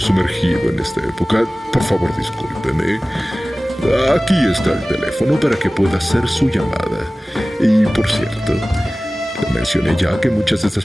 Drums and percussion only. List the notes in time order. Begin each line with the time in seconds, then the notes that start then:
0.03 riq, darbuka tek, frame drum
0.20 riq
0.32 riq
0.53 riq, darbuka tek, frame drum
0.66 riq, darbuka ka
0.81 riq
0.91 riq, darbuka ka
1.29 riq, darbuka tek, frame drum
1.54 darbuka ka
1.79 riq, darbuka dum, frame drum
1.93 riq, darbuka ka
2.04 riq, darbuka tek, frame drum
2.17 riq, darbuka ka
2.31 riq
2.54 riq, darbuka tek, frame drum
2.67 riq, darbuka ka
2.80 riq, darbuka ka
3.07 riq
3.31 riq, darbuka tek, frame drum
3.44 riq, darbuka ka
3.57 riq, darbuka tek
3.69 riq, darbuka ka
3.81 riq, darbuka dum, frame drum
3.95 darbuka ka
4.07 riq, darbuka tek, frame drum
4.34 riq
4.58 riq, darbuka tek, frame drum
4.71 riq
4.96 riq, darbuka ka
5.09 riq, darbuka ka
5.33 riq, darbuka tek, frame drum
5.61 riq
5.84 riq, darbuka dum, frame drum
6.09 riq, darbuka tek, frame drum
6.35 riq
6.60 riq, darbuka tek, frame drum
6.74 riq
6.85 darbuka ka
6.98 riq, darbuka ka
7.10 darbuka ka
7.35 riq, darbuka tek, frame drum
7.61 riq
7.85 riq, darbuka dum, frame drum
7.99 darbuka ka
8.10 riq, darbuka tek, frame drum
8.37 riq
8.62 riq, frame drum
8.75 riq
8.99 riq, darbuka ka
9.12 riq, darbuka ka
9.37 riq, darbuka tek, frame drum
9.64 riq
9.87 riq, darbuka dum, frame drum
10.01 riq
10.13 riq, darbuka tek, frame drum
10.25 riq, darbuka ka
10.38 riq, darbuka ka
10.63 riq, darbuka tek, frame drum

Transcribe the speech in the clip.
sumergido en esta época. Por favor, discúlpeme. Aquí está el teléfono para que pueda hacer su llamada. Y por cierto, le mencioné ya que muchas de estas